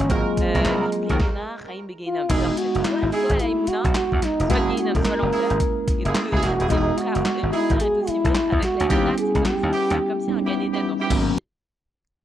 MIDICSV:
0, 0, Header, 1, 7, 480
1, 0, Start_track
1, 0, Tempo, 550459
1, 83, Time_signature, 4, 2, 24, 8
1, 9927, End_track
2, 0, Start_track
2, 0, Title_t, "French horn"
2, 0, Program_c, 0, 60
2, 0, Note_on_c, 0, 61, 97
2, 96, Note_on_c, 0, 56, 92
2, 109, Note_off_c, 0, 61, 0
2, 1529, Note_off_c, 0, 56, 0
2, 1781, Note_on_c, 0, 65, 86
2, 2019, Note_on_c, 0, 63, 78
2, 2033, Note_off_c, 0, 65, 0
2, 2255, Note_on_c, 0, 66, 81
2, 2268, Note_off_c, 0, 63, 0
2, 2496, Note_on_c, 0, 64, 86
2, 2509, Note_off_c, 0, 66, 0
2, 2724, Note_off_c, 0, 64, 0
2, 2729, Note_on_c, 0, 68, 92
2, 2972, Note_on_c, 0, 64, 91
2, 2985, Note_off_c, 0, 68, 0
2, 3213, Note_on_c, 0, 66, 99
2, 3226, Note_off_c, 0, 64, 0
2, 3448, Note_off_c, 0, 66, 0
2, 3455, Note_on_c, 0, 66, 96
2, 3697, Note_on_c, 0, 63, 96
2, 3710, Note_off_c, 0, 66, 0
2, 3932, Note_on_c, 0, 66, 100
2, 3945, Note_off_c, 0, 63, 0
2, 4167, Note_off_c, 0, 66, 0
2, 4172, Note_on_c, 0, 66, 98
2, 4310, Note_off_c, 0, 66, 0
2, 4324, Note_on_c, 0, 70, 94
2, 5338, Note_off_c, 0, 70, 0
2, 5611, Note_on_c, 0, 66, 102
2, 5853, Note_on_c, 0, 63, 95
2, 5866, Note_off_c, 0, 66, 0
2, 6083, Note_on_c, 0, 66, 101
2, 6096, Note_off_c, 0, 63, 0
2, 6563, Note_off_c, 0, 66, 0
2, 6568, Note_on_c, 0, 64, 95
2, 6789, Note_off_c, 0, 64, 0
2, 6811, Note_on_c, 0, 68, 109
2, 7049, Note_on_c, 0, 64, 108
2, 7062, Note_off_c, 0, 68, 0
2, 7523, Note_off_c, 0, 64, 0
2, 7528, Note_on_c, 0, 66, 102
2, 7770, Note_on_c, 0, 67, 97
2, 7783, Note_off_c, 0, 66, 0
2, 8006, Note_off_c, 0, 67, 0
2, 8014, Note_on_c, 0, 68, 96
2, 8232, Note_off_c, 0, 68, 0
2, 8247, Note_on_c, 0, 67, 102
2, 9170, Note_off_c, 0, 67, 0
2, 9927, End_track
3, 0, Start_track
3, 0, Title_t, "Horn section"
3, 0, Program_c, 1, 61
3, 80, Note_on_c, 1, 60, 86
3, 80, Note_on_c, 1, 65, 76
3, 82, Note_on_c, 1, 66, 82
3, 85, Note_on_c, 1, 70, 96
3, 270, Note_off_c, 1, 60, 0
3, 270, Note_off_c, 1, 65, 0
3, 271, Note_off_c, 1, 66, 0
3, 272, Note_off_c, 1, 70, 0
3, 471, Note_on_c, 1, 60, 72
3, 474, Note_on_c, 1, 65, 66
3, 475, Note_on_c, 1, 66, 63
3, 478, Note_on_c, 1, 70, 84
3, 549, Note_off_c, 1, 60, 0
3, 550, Note_off_c, 1, 65, 0
3, 552, Note_off_c, 1, 66, 0
3, 556, Note_off_c, 1, 70, 0
3, 559, Note_on_c, 1, 60, 74
3, 561, Note_on_c, 1, 65, 66
3, 563, Note_on_c, 1, 66, 64
3, 566, Note_on_c, 1, 70, 81
3, 750, Note_off_c, 1, 60, 0
3, 750, Note_off_c, 1, 65, 0
3, 751, Note_off_c, 1, 66, 0
3, 753, Note_off_c, 1, 70, 0
3, 954, Note_on_c, 1, 60, 63
3, 954, Note_on_c, 1, 65, 65
3, 957, Note_on_c, 1, 66, 65
3, 959, Note_on_c, 1, 70, 77
3, 1105, Note_off_c, 1, 60, 0
3, 1106, Note_off_c, 1, 65, 0
3, 1107, Note_off_c, 1, 66, 0
3, 1108, Note_off_c, 1, 70, 0
3, 1999, Note_on_c, 1, 63, 82
3, 2000, Note_on_c, 1, 64, 81
3, 2003, Note_on_c, 1, 68, 100
3, 2227, Note_off_c, 1, 63, 0
3, 2228, Note_off_c, 1, 64, 0
3, 2229, Note_off_c, 1, 68, 0
3, 2717, Note_on_c, 1, 63, 79
3, 2722, Note_on_c, 1, 64, 71
3, 2724, Note_on_c, 1, 68, 87
3, 2909, Note_off_c, 1, 63, 0
3, 2911, Note_off_c, 1, 64, 0
3, 2912, Note_off_c, 1, 68, 0
3, 3916, Note_on_c, 1, 58, 90
3, 3921, Note_on_c, 1, 64, 85
3, 3922, Note_on_c, 1, 68, 99
3, 4146, Note_off_c, 1, 58, 0
3, 4148, Note_off_c, 1, 64, 0
3, 4149, Note_off_c, 1, 68, 0
3, 4639, Note_on_c, 1, 58, 83
3, 4642, Note_on_c, 1, 64, 74
3, 4645, Note_on_c, 1, 68, 92
3, 4829, Note_off_c, 1, 58, 0
3, 4831, Note_off_c, 1, 64, 0
3, 4833, Note_off_c, 1, 68, 0
3, 5271, Note_on_c, 1, 58, 72
3, 5272, Note_on_c, 1, 64, 73
3, 5275, Note_on_c, 1, 68, 79
3, 5424, Note_off_c, 1, 58, 0
3, 5424, Note_off_c, 1, 64, 0
3, 5426, Note_off_c, 1, 68, 0
3, 5511, Note_on_c, 1, 58, 77
3, 5514, Note_on_c, 1, 64, 72
3, 5516, Note_on_c, 1, 68, 94
3, 5664, Note_off_c, 1, 58, 0
3, 5665, Note_off_c, 1, 64, 0
3, 5667, Note_off_c, 1, 68, 0
3, 5752, Note_on_c, 1, 58, 77
3, 5754, Note_on_c, 1, 64, 75
3, 5755, Note_on_c, 1, 68, 83
3, 5829, Note_off_c, 1, 64, 0
3, 5831, Note_off_c, 1, 68, 0
3, 5836, Note_on_c, 1, 63, 93
3, 5839, Note_on_c, 1, 64, 82
3, 5842, Note_on_c, 1, 68, 107
3, 5904, Note_off_c, 1, 58, 0
3, 6065, Note_off_c, 1, 63, 0
3, 6067, Note_off_c, 1, 64, 0
3, 6068, Note_off_c, 1, 68, 0
3, 6557, Note_on_c, 1, 63, 86
3, 6561, Note_on_c, 1, 64, 75
3, 6563, Note_on_c, 1, 68, 90
3, 6748, Note_off_c, 1, 63, 0
3, 6750, Note_off_c, 1, 64, 0
3, 6751, Note_off_c, 1, 68, 0
3, 7756, Note_on_c, 1, 59, 92
3, 7757, Note_on_c, 1, 61, 82
3, 7758, Note_on_c, 1, 64, 77
3, 7760, Note_on_c, 1, 67, 100
3, 7985, Note_off_c, 1, 59, 0
3, 7986, Note_off_c, 1, 61, 0
3, 7987, Note_off_c, 1, 64, 0
3, 7987, Note_off_c, 1, 67, 0
3, 8475, Note_on_c, 1, 59, 84
3, 8479, Note_on_c, 1, 61, 77
3, 8480, Note_on_c, 1, 64, 73
3, 8481, Note_on_c, 1, 67, 85
3, 8668, Note_off_c, 1, 59, 0
3, 8670, Note_off_c, 1, 61, 0
3, 8670, Note_off_c, 1, 64, 0
3, 8671, Note_off_c, 1, 67, 0
3, 9110, Note_on_c, 1, 59, 78
3, 9112, Note_on_c, 1, 61, 67
3, 9113, Note_on_c, 1, 64, 73
3, 9115, Note_on_c, 1, 67, 86
3, 9263, Note_off_c, 1, 59, 0
3, 9264, Note_off_c, 1, 61, 0
3, 9265, Note_off_c, 1, 64, 0
3, 9266, Note_off_c, 1, 67, 0
3, 9351, Note_on_c, 1, 59, 79
3, 9351, Note_on_c, 1, 61, 73
3, 9354, Note_on_c, 1, 67, 87
3, 9355, Note_on_c, 1, 64, 74
3, 9504, Note_off_c, 1, 59, 0
3, 9504, Note_off_c, 1, 61, 0
3, 9505, Note_off_c, 1, 67, 0
3, 9506, Note_off_c, 1, 64, 0
3, 9591, Note_on_c, 1, 59, 70
3, 9594, Note_on_c, 1, 61, 67
3, 9595, Note_on_c, 1, 64, 71
3, 9597, Note_on_c, 1, 67, 93
3, 9666, Note_off_c, 1, 59, 0
3, 9670, Note_off_c, 1, 61, 0
3, 9677, Note_on_c, 1, 59, 89
3, 9680, Note_on_c, 1, 61, 83
3, 9682, Note_on_c, 1, 66, 85
3, 9683, Note_on_c, 1, 70, 97
3, 9746, Note_off_c, 1, 64, 0
3, 9747, Note_off_c, 1, 67, 0
3, 9906, Note_off_c, 1, 59, 0
3, 9907, Note_off_c, 1, 61, 0
3, 9908, Note_off_c, 1, 66, 0
3, 9909, Note_off_c, 1, 70, 0
3, 9927, End_track
4, 0, Start_track
4, 0, Title_t, "Tine electric piano"
4, 0, Program_c, 2, 4
4, 0, Control_c, 2, 64, 127
4, 80, Note_on_c, 2, 54, 59
4, 87, Note_on_c, 2, 58, 59
4, 94, Control_c, 2, 64, 0
4, 94, Note_on_c, 2, 60, 57
4, 99, Note_on_c, 2, 65, 67
4, 262, Control_c, 2, 64, 127
4, 1022, Note_off_c, 2, 54, 0
4, 1026, Note_off_c, 2, 58, 0
4, 1029, Note_off_c, 2, 60, 0
4, 1032, Note_off_c, 2, 65, 0
4, 1052, Control_c, 2, 64, 0
4, 1999, Note_on_c, 2, 56, 66
4, 2006, Note_on_c, 2, 59, 59
4, 2014, Note_on_c, 2, 63, 58
4, 2020, Note_on_c, 2, 66, 65
4, 2187, Control_c, 2, 64, 127
4, 3886, Note_off_c, 2, 56, 0
4, 3890, Note_off_c, 2, 59, 0
4, 3894, Note_off_c, 2, 63, 0
4, 3897, Note_off_c, 2, 66, 0
4, 3913, Note_on_c, 2, 56, 62
4, 3922, Note_on_c, 2, 58, 59
4, 3930, Note_on_c, 2, 61, 62
4, 3935, Note_on_c, 2, 64, 70
4, 3936, Control_c, 2, 64, 0
4, 4077, Control_c, 2, 64, 127
4, 5803, Note_off_c, 2, 56, 0
4, 5808, Note_off_c, 2, 58, 0
4, 5812, Note_off_c, 2, 61, 0
4, 5814, Note_off_c, 2, 64, 0
4, 5839, Note_on_c, 2, 56, 60
4, 5847, Note_on_c, 2, 59, 59
4, 5853, Control_c, 2, 64, 0
4, 5854, Note_on_c, 2, 75, 59
4, 5861, Note_on_c, 2, 66, 73
4, 6031, Control_c, 2, 64, 127
4, 7726, Note_off_c, 2, 56, 0
4, 7730, Note_off_c, 2, 59, 0
4, 7734, Note_off_c, 2, 75, 0
4, 7737, Note_off_c, 2, 66, 0
4, 7757, Note_on_c, 2, 55, 66
4, 7763, Note_on_c, 2, 59, 60
4, 7770, Note_on_c, 2, 61, 64
4, 7775, Control_c, 2, 64, 0
4, 7777, Note_on_c, 2, 64, 76
4, 7905, Control_c, 2, 64, 127
4, 8936, Note_off_c, 2, 55, 0
4, 8939, Note_off_c, 2, 59, 0
4, 8942, Note_off_c, 2, 61, 0
4, 8946, Note_off_c, 2, 64, 0
4, 8959, Note_on_c, 2, 55, 65
4, 8962, Note_on_c, 2, 59, 60
4, 8969, Note_on_c, 2, 61, 58
4, 8970, Note_on_c, 2, 63, 68
4, 9681, Note_off_c, 2, 55, 0
4, 9681, Note_on_c, 2, 54, 75
4, 9682, Note_off_c, 2, 59, 0
4, 9686, Note_off_c, 2, 61, 0
4, 9686, Note_off_c, 2, 63, 0
4, 9686, Note_on_c, 2, 58, 73
4, 9693, Note_on_c, 2, 59, 74
4, 9695, Control_c, 2, 64, 0
4, 9699, Note_on_c, 2, 61, 88
4, 9863, Control_c, 2, 64, 127
4, 9927, Note_off_c, 2, 54, 0
4, 9927, Note_off_c, 2, 58, 0
4, 9927, Note_off_c, 2, 59, 0
4, 9927, Note_off_c, 2, 61, 0
4, 9927, End_track
5, 0, Start_track
5, 0, Title_t, "Slap bass"
5, 0, Program_c, 3, 36
5, 85, Note_on_c, 3, 32, 100
5, 193, Note_off_c, 3, 32, 0
5, 479, Note_on_c, 3, 36, 85
5, 540, Note_off_c, 3, 36, 0
5, 568, Note_on_c, 3, 36, 93
5, 738, Note_off_c, 3, 36, 0
5, 959, Note_on_c, 3, 39, 77
5, 1020, Note_off_c, 3, 39, 0
5, 2002, Note_on_c, 3, 28, 95
5, 2175, Note_off_c, 3, 28, 0
5, 2399, Note_on_c, 3, 30, 86
5, 2461, Note_off_c, 3, 30, 0
5, 2637, Note_on_c, 3, 32, 90
5, 2699, Note_off_c, 3, 32, 0
5, 2877, Note_on_c, 3, 32, 88
5, 2939, Note_off_c, 3, 32, 0
5, 3354, Note_on_c, 3, 35, 89
5, 3417, Note_off_c, 3, 35, 0
5, 3595, Note_on_c, 3, 40, 84
5, 3658, Note_off_c, 3, 40, 0
5, 3834, Note_on_c, 3, 29, 91
5, 3897, Note_off_c, 3, 29, 0
5, 3924, Note_on_c, 3, 30, 105
5, 4096, Note_off_c, 3, 30, 0
5, 4317, Note_on_c, 3, 28, 81
5, 4379, Note_off_c, 3, 28, 0
5, 4555, Note_on_c, 3, 30, 98
5, 4618, Note_off_c, 3, 30, 0
5, 4798, Note_on_c, 3, 32, 92
5, 4860, Note_off_c, 3, 32, 0
5, 5277, Note_on_c, 3, 30, 83
5, 5339, Note_off_c, 3, 30, 0
5, 5516, Note_on_c, 3, 37, 76
5, 5579, Note_off_c, 3, 37, 0
5, 5603, Note_on_c, 3, 28, 83
5, 5712, Note_off_c, 3, 28, 0
5, 5757, Note_on_c, 3, 27, 92
5, 5819, Note_off_c, 3, 27, 0
5, 5845, Note_on_c, 3, 28, 104
5, 6016, Note_off_c, 3, 28, 0
5, 6239, Note_on_c, 3, 30, 93
5, 6301, Note_off_c, 3, 30, 0
5, 6478, Note_on_c, 3, 32, 93
5, 6540, Note_off_c, 3, 32, 0
5, 6719, Note_on_c, 3, 32, 81
5, 6780, Note_off_c, 3, 32, 0
5, 7193, Note_on_c, 3, 35, 86
5, 7256, Note_off_c, 3, 35, 0
5, 7433, Note_on_c, 3, 40, 102
5, 7497, Note_off_c, 3, 40, 0
5, 7677, Note_on_c, 3, 38, 89
5, 7739, Note_off_c, 3, 38, 0
5, 7763, Note_on_c, 3, 39, 105
5, 7935, Note_off_c, 3, 39, 0
5, 8155, Note_on_c, 3, 37, 86
5, 8218, Note_off_c, 3, 37, 0
5, 8399, Note_on_c, 3, 39, 100
5, 8460, Note_off_c, 3, 39, 0
5, 8638, Note_on_c, 3, 39, 88
5, 8700, Note_off_c, 3, 39, 0
5, 9683, Note_on_c, 3, 32, 107
5, 9855, Note_off_c, 3, 32, 0
5, 9927, End_track
6, 0, Start_track
6, 0, Title_t, "Muted slap bass strokes"
6, 3205, Note_on_c, 9, 29, 50
6, 3292, Note_off_c, 9, 29, 0
6, 5126, Note_on_c, 9, 29, 48
6, 5214, Note_off_c, 9, 29, 0
6, 7047, Note_on_c, 9, 29, 50
6, 7134, Note_off_c, 9, 29, 0
6, 9927, End_track
7, 0, Start_track
7, 0, Title_t, "Drums"
7, 84, Note_on_c, 9, 36, 116
7, 86, Note_on_c, 9, 42, 86
7, 171, Note_off_c, 9, 36, 0
7, 173, Note_off_c, 9, 42, 0
7, 325, Note_on_c, 9, 36, 91
7, 325, Note_on_c, 9, 42, 70
7, 412, Note_off_c, 9, 36, 0
7, 412, Note_off_c, 9, 42, 0
7, 477, Note_on_c, 9, 36, 93
7, 479, Note_on_c, 9, 42, 48
7, 564, Note_off_c, 9, 36, 0
7, 565, Note_off_c, 9, 42, 0
7, 565, Note_on_c, 9, 38, 98
7, 565, Note_on_c, 9, 42, 60
7, 568, Note_on_c, 9, 39, 77
7, 652, Note_off_c, 9, 38, 0
7, 652, Note_off_c, 9, 42, 0
7, 655, Note_off_c, 9, 39, 0
7, 804, Note_on_c, 9, 42, 52
7, 891, Note_off_c, 9, 42, 0
7, 954, Note_on_c, 9, 42, 49
7, 957, Note_on_c, 9, 36, 88
7, 1042, Note_off_c, 9, 42, 0
7, 1043, Note_off_c, 9, 36, 0
7, 1043, Note_on_c, 9, 36, 108
7, 1043, Note_on_c, 9, 38, 87
7, 1130, Note_off_c, 9, 36, 0
7, 1130, Note_off_c, 9, 38, 0
7, 2002, Note_on_c, 9, 36, 110
7, 2002, Note_on_c, 9, 42, 84
7, 2002, Note_on_c, 9, 49, 97
7, 2089, Note_off_c, 9, 36, 0
7, 2090, Note_off_c, 9, 42, 0
7, 2090, Note_off_c, 9, 49, 0
7, 2243, Note_on_c, 9, 42, 71
7, 2330, Note_off_c, 9, 42, 0
7, 2397, Note_on_c, 9, 42, 49
7, 2481, Note_off_c, 9, 42, 0
7, 2481, Note_on_c, 9, 38, 101
7, 2481, Note_on_c, 9, 42, 72
7, 2484, Note_on_c, 9, 39, 80
7, 2568, Note_off_c, 9, 38, 0
7, 2568, Note_off_c, 9, 42, 0
7, 2572, Note_off_c, 9, 39, 0
7, 2723, Note_on_c, 9, 46, 58
7, 2810, Note_off_c, 9, 46, 0
7, 2874, Note_on_c, 9, 42, 52
7, 2876, Note_on_c, 9, 36, 95
7, 2960, Note_off_c, 9, 42, 0
7, 2960, Note_on_c, 9, 42, 75
7, 2963, Note_off_c, 9, 36, 0
7, 3047, Note_off_c, 9, 42, 0
7, 3201, Note_on_c, 9, 42, 77
7, 3288, Note_off_c, 9, 42, 0
7, 3353, Note_on_c, 9, 36, 101
7, 3356, Note_on_c, 9, 42, 52
7, 3440, Note_off_c, 9, 36, 0
7, 3440, Note_on_c, 9, 38, 110
7, 3441, Note_off_c, 9, 42, 0
7, 3441, Note_on_c, 9, 42, 80
7, 3443, Note_on_c, 9, 39, 97
7, 3527, Note_off_c, 9, 38, 0
7, 3528, Note_off_c, 9, 42, 0
7, 3530, Note_off_c, 9, 39, 0
7, 3594, Note_on_c, 9, 36, 96
7, 3681, Note_off_c, 9, 36, 0
7, 3682, Note_on_c, 9, 42, 77
7, 3684, Note_on_c, 9, 38, 72
7, 3769, Note_off_c, 9, 42, 0
7, 3772, Note_off_c, 9, 38, 0
7, 3835, Note_on_c, 9, 42, 60
7, 3922, Note_off_c, 9, 42, 0
7, 3922, Note_on_c, 9, 42, 83
7, 3923, Note_on_c, 9, 36, 121
7, 4009, Note_off_c, 9, 42, 0
7, 4010, Note_off_c, 9, 36, 0
7, 4162, Note_on_c, 9, 42, 71
7, 4249, Note_off_c, 9, 42, 0
7, 4315, Note_on_c, 9, 36, 98
7, 4316, Note_on_c, 9, 42, 57
7, 4401, Note_off_c, 9, 42, 0
7, 4401, Note_on_c, 9, 38, 104
7, 4401, Note_on_c, 9, 42, 68
7, 4402, Note_off_c, 9, 36, 0
7, 4404, Note_on_c, 9, 39, 84
7, 4488, Note_off_c, 9, 38, 0
7, 4488, Note_off_c, 9, 42, 0
7, 4491, Note_off_c, 9, 39, 0
7, 4644, Note_on_c, 9, 46, 56
7, 4731, Note_off_c, 9, 46, 0
7, 4798, Note_on_c, 9, 42, 51
7, 4882, Note_on_c, 9, 36, 85
7, 4883, Note_off_c, 9, 42, 0
7, 4883, Note_on_c, 9, 42, 78
7, 4970, Note_off_c, 9, 36, 0
7, 4970, Note_off_c, 9, 42, 0
7, 5124, Note_on_c, 9, 36, 101
7, 5124, Note_on_c, 9, 42, 83
7, 5211, Note_off_c, 9, 36, 0
7, 5211, Note_off_c, 9, 42, 0
7, 5278, Note_on_c, 9, 42, 51
7, 5359, Note_on_c, 9, 38, 111
7, 5361, Note_off_c, 9, 42, 0
7, 5361, Note_on_c, 9, 42, 81
7, 5362, Note_on_c, 9, 39, 98
7, 5446, Note_off_c, 9, 38, 0
7, 5448, Note_off_c, 9, 42, 0
7, 5450, Note_off_c, 9, 39, 0
7, 5514, Note_on_c, 9, 36, 93
7, 5601, Note_off_c, 9, 36, 0
7, 5604, Note_on_c, 9, 42, 72
7, 5606, Note_on_c, 9, 38, 73
7, 5691, Note_off_c, 9, 42, 0
7, 5693, Note_off_c, 9, 38, 0
7, 5755, Note_on_c, 9, 42, 57
7, 5842, Note_off_c, 9, 42, 0
7, 5843, Note_on_c, 9, 36, 121
7, 5843, Note_on_c, 9, 42, 83
7, 5930, Note_off_c, 9, 36, 0
7, 5930, Note_off_c, 9, 42, 0
7, 6084, Note_on_c, 9, 42, 68
7, 6171, Note_off_c, 9, 42, 0
7, 6235, Note_on_c, 9, 42, 55
7, 6322, Note_on_c, 9, 38, 105
7, 6323, Note_off_c, 9, 42, 0
7, 6323, Note_on_c, 9, 42, 64
7, 6326, Note_on_c, 9, 39, 84
7, 6410, Note_off_c, 9, 38, 0
7, 6410, Note_off_c, 9, 42, 0
7, 6413, Note_off_c, 9, 39, 0
7, 6566, Note_on_c, 9, 46, 55
7, 6653, Note_off_c, 9, 46, 0
7, 6713, Note_on_c, 9, 42, 51
7, 6716, Note_on_c, 9, 36, 96
7, 6800, Note_off_c, 9, 42, 0
7, 6800, Note_on_c, 9, 42, 77
7, 6803, Note_off_c, 9, 36, 0
7, 6887, Note_off_c, 9, 42, 0
7, 7040, Note_on_c, 9, 42, 79
7, 7127, Note_off_c, 9, 42, 0
7, 7191, Note_on_c, 9, 36, 102
7, 7194, Note_on_c, 9, 42, 52
7, 7278, Note_off_c, 9, 36, 0
7, 7278, Note_on_c, 9, 38, 105
7, 7280, Note_off_c, 9, 42, 0
7, 7280, Note_on_c, 9, 42, 79
7, 7281, Note_on_c, 9, 39, 91
7, 7365, Note_off_c, 9, 38, 0
7, 7367, Note_off_c, 9, 42, 0
7, 7368, Note_off_c, 9, 39, 0
7, 7432, Note_on_c, 9, 36, 96
7, 7520, Note_off_c, 9, 36, 0
7, 7521, Note_on_c, 9, 42, 75
7, 7523, Note_on_c, 9, 38, 76
7, 7608, Note_off_c, 9, 42, 0
7, 7610, Note_off_c, 9, 38, 0
7, 7673, Note_on_c, 9, 42, 59
7, 7760, Note_off_c, 9, 42, 0
7, 7761, Note_on_c, 9, 36, 118
7, 7761, Note_on_c, 9, 42, 90
7, 7848, Note_off_c, 9, 36, 0
7, 7848, Note_off_c, 9, 42, 0
7, 8002, Note_on_c, 9, 42, 74
7, 8089, Note_off_c, 9, 42, 0
7, 8153, Note_on_c, 9, 36, 99
7, 8154, Note_on_c, 9, 42, 54
7, 8240, Note_off_c, 9, 42, 0
7, 8240, Note_on_c, 9, 38, 106
7, 8240, Note_on_c, 9, 42, 70
7, 8241, Note_off_c, 9, 36, 0
7, 8243, Note_on_c, 9, 39, 77
7, 8327, Note_off_c, 9, 38, 0
7, 8327, Note_off_c, 9, 42, 0
7, 8330, Note_off_c, 9, 39, 0
7, 8483, Note_on_c, 9, 46, 58
7, 8570, Note_off_c, 9, 46, 0
7, 8636, Note_on_c, 9, 42, 53
7, 8723, Note_off_c, 9, 42, 0
7, 9681, Note_on_c, 9, 36, 127
7, 9683, Note_on_c, 9, 42, 88
7, 9683, Note_on_c, 9, 49, 112
7, 9683, Note_on_c, 9, 54, 77
7, 9769, Note_off_c, 9, 36, 0
7, 9770, Note_off_c, 9, 42, 0
7, 9770, Note_off_c, 9, 49, 0
7, 9770, Note_off_c, 9, 54, 0
7, 9927, End_track
0, 0, End_of_file